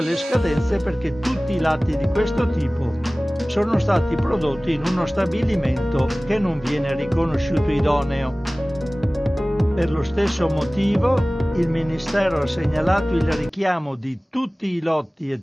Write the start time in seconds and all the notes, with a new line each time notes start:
Already playing: B3 B4, reverse cymbal
0.12 C#4 C#5
0.35 G#1 B2 G#3 A#3 D#4 A#4, kick, closed hi-hat, crash, impact
0.58 B1, kick
0.69 B3 B4
0.80 closed hi-hat
1.25 snare, clap, closed hi-hat
1.36 C#4 C#5
1.48 closed hi-hat
1.53 closed hi-hat
1.59 B3 B4, closed hi-hat
1.65 closed hi-hat
1.70 closed hi-hat
1.82 G#1, kick
1.93 C#4 C#5, closed hi-hat
2.04 G#1, kick
2.15 A#3 A#4, closed hi-hat
2.38 D#2, kick, closed hi-hat
2.49 B3 B4
2.61 closed hi-hat
3.05 snare, clap, closed hi-hat
3.17 C#4 C#5
3.28 closed hi-hat
3.36 B4, snare, closed hi-hat
3.40 B3, closed hi-hat
3.51 closed hi-hat
3.62 closed hi-hat
3.73 G#2 C#4 C#5, kick
3.96 D#1 C#3 F#3 A#3 D#4 A#4, kick, closed hi-hat
4.18 D#1, kick
4.30 B3 B4
4.41 closed hi-hat
4.86 snare, clap, closed hi-hat
4.97 C#4 C#5
5.09 D#2, closed hi-hat
5.14 closed hi-hat
5.20 B3 B4, closed hi-hat
5.26 closed hi-hat
5.31 closed hi-hat
5.42 D#1, kick
5.54 C#4 C#5, closed hi-hat
5.65 A#1, kick
5.76 A#3 C#4 A#4, closed hi-hat
5.99 D#1, kick, closed hi-hat
6.10 B3 B4, snare, clap
6.21 closed hi-hat
6.66 snare, clap, closed hi-hat
6.78 C#4 C#5
6.89 closed hi-hat
7.00 B3 B4
7.12 D#1, kick, closed hi-hat
7.34 D#1 C#4 C#5, kick
7.57 F#1 G#3 D#4 G#4, kick, closed hi-hat
7.79 A#1, kick
7.91 A#3 A#4
8.02 closed hi-hat
8.47 snare, clap, closed hi-hat
8.58 C#4 C#5
8.70 closed hi-hat
8.75 closed hi-hat
8.81 B3 B4, closed hi-hat
8.86 closed hi-hat
8.92 closed hi-hat
9.03 F#1, kick
9.15 C#4 C#5, closed hi-hat
9.26 F#1, kick
9.37 G#3 G#4, closed hi-hat
9.60 C#2, kick, closed hi-hat
9.71 A#3 A#4
9.82 closed hi-hat
10.27 snare, clap, closed hi-hat
10.39 C#4 C#5
10.50 closed hi-hat
10.58 B4, snare, closed hi-hat
10.62 B3, closed hi-hat
10.73 closed hi-hat
10.84 closed hi-hat
10.95 F#2 C#4 C#5, kick
11.18 D#1 A#3 D#4 A#4, kick, closed hi-hat
11.40 D#1, kick
11.52 B3 B4
11.63 closed hi-hat
12.07 snare, clap, closed hi-hat
12.19 C#4 C#5
12.30 D#2, closed hi-hat
12.36 closed hi-hat
12.42 B3 B4, closed hi-hat
12.47 closed hi-hat
12.53 closed hi-hat
12.64 D#1, kick
12.76 C#4 C#5, closed hi-hat
12.87 A#1, kick
12.98 G#3 A#3 A#4, closed hi-hat
13.21 D#1, kick, closed hi-hat
13.31 B3 B4, snare, clap
13.43 closed hi-hat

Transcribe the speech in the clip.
le scadenze, perché tutti i latti di questo tipo sono stati prodotti in uno stabilimento che non viene riconosciuto idoneo. Per lo stesso motivo il Ministero ha segnalato il richiamo di tutti i lotti e